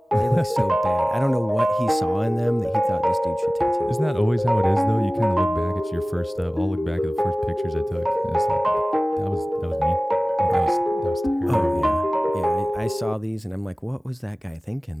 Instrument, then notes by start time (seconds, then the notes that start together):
celesta
Already playing: D#4 A#4 D#5 G5
0.11 G#4 C5 G#5
0.31 C5
0.50 A#4
0.56 C#5 A#5
0.70 C5 D#5 C6
0.85 C5 D#5 G#5
0.99 C#5 A#5
1.29 C5
1.49 D#5
1.59 D#5 C6
1.69 C5
1.88 D#4 A#4 G5
2.08 A#4
2.27 G#4
2.46 A#4
2.65 C#5
2.74 C5 G#5
2.84 C5
3.03 A#4 C#5 A#5
3.23 C#5
3.42 A#4
3.60 F4 C5 G#5
3.80 G#4
3.99 G4
4.18 G#4
4.38 C5
4.47 C#5 A#5
4.57 A#4
4.63 A#4 G5
4.77 C#4 C#5 G#5
4.97 F4
5.17 F4 C#5
5.22 C#5 A#5
5.37 D#4 D#5 C6
5.57 G#4
5.77 G4
5.97 G#4
6.17 C5
6.37 A#4
6.57 D#4
6.77 G4
6.98 G4 A#4
7.18 G#4 C5 G#5
7.38 G#4
7.57 G4
7.76 G#4
7.96 C5
8.05 C#5 A#5
8.16 A#4
8.35 G#4 C5 G#5
8.50 C#5 A#5
8.54 C5
8.65 D#5 C6
8.74 G#4
8.93 D#4 A#4 G5
9.13 A#4
9.32 G#4
9.52 A#4
9.72 C#5
9.82 C5 G#5
9.91 C5
10.11 A#4 C#5 A#5
10.29 C#5
10.39 C5 G#5
10.49 A#4
10.54 A#4 G5
10.68 F4 C5 G#5
10.86 G#4
11.05 G#4 C5
11.24 C#4
11.43 F4
11.53 C#5 A#5
11.63 F4 C#5
11.83 D#4 D#5 C6
12.03 G4
12.13 C#5 A#5
12.24 G4 A#4
12.43 G#4 C5 G#5
12.65 G#4
12.85 G4
13.05 G#4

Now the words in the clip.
They look so bad. I don't know what he saw in them that he thought this dude should tattoo. Isn't that always how it is though? You kind of look back at your first stuff. I'll look back at the first pictures I took, and it's like that, that was that was me. Like that was that was terrible. Oh yeah, yeah. I, I saw these and I'm like, what was that guy thinking?